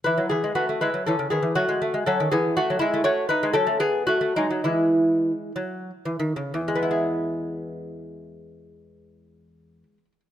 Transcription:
<<
  \new Staff \with { instrumentName = "Lute" } { \time 6/8 \key e \major \tempo 4. = 67 <e' b'>8 <b gis'>8 <a fis'>8 <e' b'>8 <cis' a'>8 <b gis'>8 | <a fis'>4 <cis' a'>8 <b gis'>8 <a fis'>8 <gis e'>8 | <fis' cis''>8 <dis' b'>8 <cis' a'>8 <b gis'>8 <a fis'>8 <fis dis'>8 | <gis e'>4. r4. |
<e, gis b e' gis'>2.~ | <e, gis b e' gis'>2. | }
  \new Staff \with { instrumentName = "Lute" } { \clef bass \time 6/8 \key e \major e16 fis16 e16 gis16 b16 a16 gis16 fis16 e16 cis16 dis16 e16 | fis16 gis16 a16 gis16 fis16 dis16 e8. fis16 r16 a16 | a8. gis16 fis16 a16 r8. a16 gis16 fis16 | e4. fis8. e16 dis16 cis16 |
r2. | r2. | }
>>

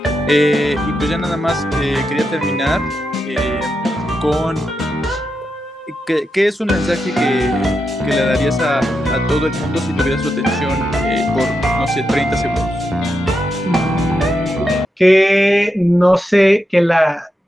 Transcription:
<<
  \new Staff \with { instrumentName = "Electric slide guitar" } { \time 7/8 \key g \mixolydian \tempo 4 = 127 d''8 b'4 g'8 a'4 g'8 | g'8 a'4 b'8 c''4 r8 | d''8 bes'4 g'8 a'8. bes'16 bes'8 | c''2~ c''8 r4 |
b'4 g''4 e''4 ees''8~ | ees''8 cis''4 b'8 bes'4 r8 | c''4 a''4 f''4 e''8 | f''8 g''8 f''2 r8 |
b'4 g''4 e''4 ees''8 | }
  \new Staff \with { instrumentName = "Tonewheel organ" } { \time 7/8 \key g \mixolydian << { r2. r8 | r2. r8 | r2. r8 | r2. r8 |
g'2.~ g'8 | fis'2.~ fis'8 | f'2.~ f'8~ | f'2.~ f'8 |
g'2.~ g'8 | } \\ { r2. r8 | r2. r8 | r2. r8 | r2. r8 |
d'2.~ d'8 | dis'2.~ dis'8 | d'2.~ d'8~ | d'2.~ d'8~ |
d'2.~ d'8 | } >> }
  \new Staff \with { instrumentName = "Tonewheel organ" } { \time 7/8 \key g \mixolydian r2. r8 | r2. r8 | r2. r8 | r2. r8 |
b2.~ b8~ | b2.~ b8 | c'2.~ c'8 | bes2.~ bes8 |
b2.~ b8 | }
  \new Staff \with { instrumentName = "Clean electric guitar" } { \time 7/8 \key g \mixolydian <g b d' g'>8 <b d' g'>8 <g b d' g'>8 <b d' g'>4. <g b d' g'>8 | <c g c' ees' g'>8 <c' ees' g'>8 <c g c' ees' g'>8 <c' ees' g'>4. <g c' ees' g'>8 | <ees g bes ees' g'>8 <bes ees' g'>8 <ees g bes ees' g'>8 <bes ees' g'>4. <g bes ees' g'>8 | r2. r8 |
<g b d' g'>4. <g b d' g'>4. <g b d' g'>8 | <b, fis b dis' fis'>4. <b, fis b dis' fis'>4. <b, fis b dis' fis'>8 | <d a c' f'>4. <d a c' f'>4. <d a c' f'>8 | <bes, d f bes d'>4. <bes, d f bes d'>4. <bes, d f bes d'>8 |
<g, d g b d'>4. <g, d g b d'>4. <g, d g b d'>8 | }
  \new Staff \with { instrumentName = "Picked electric bass" } { \clef bass \time 7/8 \key g \mixolydian g,,8 r8. d,4~ d,16 d,16 r16 g,,16 g,16 | c,16 c,8 r8. g,16 r16 ees,8 r4 | ees,8 r8. bes,,4~ bes,,16 bes,,16 r16 ees,16 ees,16 | r2. r8 |
g,8 r8 b,8. g,8 r8 d,8. | b,,8 r8 dis,8. b,,8 r8 fis,8. | d,8 r8 f,8. d,8 r8 a,,8. | bes,,8 r8 d,8. bes,,8 r8 f,8. |
g,,8 r8 b,,8. g,,8 r8 d,8. | }
  \new DrumStaff \with { instrumentName = "Drums" } \drummode { \time 7/8 <hh bd>8 hh8 <hh sn>8 <hh bd>8 <hh bd>8 hh8 hh8 | <hh bd>8 <hh sn>8 <hh sn>8 hh8 <hh bd sn>8 hh8 hh8 | <hh bd>8 hh8 <hh sn>8 <hh bd>8 <hh bd>8 hh8 hh8 | <cymc bd>4 r4 r4. |
<cymc bd>8 hh8 <hh sn>8 <hh bd>8 <hh bd>8 hh8 <hh sn>8 | <hh bd>8 hh8 <hh sn>8 <hh bd>8 <hh bd>8 <hh sn>8 hh8 | <hh bd>8 hh8 <hh sn>8 <hh bd>8 <hh bd>8 hh8 <hh sn>8 | <hh bd>8 hh8 <hh sn>8 <hh bd>8 <hh bd>8 hh8 hh8 |
<hh bd>8 hh8 <hh sn>8 <hh bd>8 <hh bd>8 hh8 <hh sn>8 | }
>>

